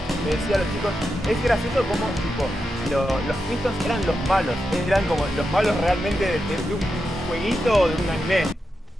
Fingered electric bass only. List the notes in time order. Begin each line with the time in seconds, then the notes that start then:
Already playing: E1
0.32 D2
0.55 G1
0.79 A1
1.01 E1
1.25 G1
1.47 A#1
1.69 E1
2.17 A#1
2.40 G1
2.63 A#1
2.86 G1
3.10 G1
4.03 F1
4.26 A#1
4.50 C2
4.74 G1
4.96 A#1
5.19 C#2
5.41 G1
5.88 D2
6.11 E1
6.35 G1
6.59 E1
6.82 E1
7.76 D2
7.99 G1
8.22 A1
8.46 E1